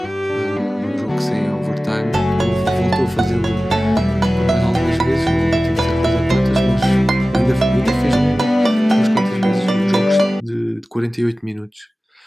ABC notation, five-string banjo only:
X:1
M:4/4
L:1/8
Q:1/4=115
K:F#phr
V:1 name="Five-string banjo"
z8 | A c f a f c A e | B e g b g e B e | =c e g =c' g e c d |
B d g b g d B d |]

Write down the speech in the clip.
Uh, no jogo sem overtime, ele voltou a fazê-lo por mais algumas vezes, não, não tenho a certeza quantas, mas ainda, ainda fez um, umas quantas vezes jogos de, de 48 minutos.